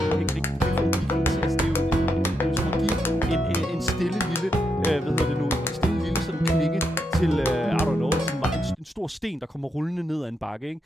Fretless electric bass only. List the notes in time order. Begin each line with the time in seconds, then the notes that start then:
0.12 F#2
0.27 C#2
0.60 F#1
0.85 F#2
1.01 C#2
1.42 C#2
1.59 F#1
1.91 F#1
2.17 F#2
2.33 C#2
2.74 C#2
2.90 A#1
3.23 B1
3.47 F#2
3.79 B2
4.53 B1
4.77 F#2
5.10 B2
5.83 E2
6.08 B1
6.40 E3
7.14 E2
7.39 B1
7.72 E3
8.44 B1
8.69 F#2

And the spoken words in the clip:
Du kan ikke, rigtig, du kan ikke få en viking til... Altså, det er jo, det, det er jo som at give en, en stille lille... Øh, hvad hedder det nu? Stille lille sådan klinge til... Øh, I don't know. Sådan en, en stor sten, der kommer rullende ned ad en bakke, ikke?